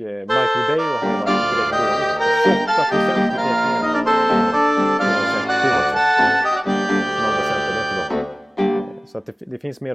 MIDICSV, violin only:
0, 0, Header, 1, 2, 480
1, 0, Start_track
1, 0, Key_signature, -2, "minor"
1, 0, Tempo, 476190
1, 1015, Time_signature, 4, 2, 24, 8
1, 2930, Tempo, 468750
1, 7250, Tempo, 480769
1, 10022, End_track
2, 0, Start_track
2, 0, Title_t, "Violin"
2, 0, Program_c, 0, 40
2, 1272, Note_on_c, 0, 65, 73
2, 1713, Note_off_c, 0, 65, 0
2, 1744, Note_on_c, 0, 67, 83
2, 2185, Note_off_c, 0, 67, 0
2, 2209, Note_on_c, 0, 70, 77
2, 2656, Note_off_c, 0, 70, 0
2, 2690, Note_on_c, 0, 69, 70
2, 2913, Note_off_c, 0, 69, 0
2, 2919, Note_on_c, 0, 67, 70
2, 3304, Note_off_c, 0, 67, 0
2, 3330, Note_on_c, 0, 67, 45
2, 3392, Note_off_c, 0, 67, 0
2, 3398, Note_on_c, 0, 65, 61
2, 3846, Note_off_c, 0, 65, 0
2, 3880, Note_on_c, 0, 63, 69
2, 3994, Note_off_c, 0, 63, 0
2, 4000, Note_on_c, 0, 62, 52
2, 4055, Note_off_c, 0, 62, 0
2, 4120, Note_on_c, 0, 60, 59
2, 4565, Note_off_c, 0, 60, 0
2, 4607, Note_on_c, 0, 62, 74
2, 5050, Note_off_c, 0, 62, 0
2, 5076, Note_on_c, 0, 65, 77
2, 5524, Note_off_c, 0, 65, 0
2, 5553, Note_on_c, 0, 66, 82
2, 6004, Note_off_c, 0, 66, 0
2, 6034, Note_on_c, 0, 69, 72
2, 6487, Note_off_c, 0, 69, 0
2, 6526, Note_on_c, 0, 67, 67
2, 6623, Note_off_c, 0, 67, 0
2, 6629, Note_on_c, 0, 66, 62
2, 6687, Note_off_c, 0, 66, 0
2, 6768, Note_on_c, 0, 67, 65
2, 8180, Note_off_c, 0, 67, 0
2, 10022, End_track
0, 0, End_of_file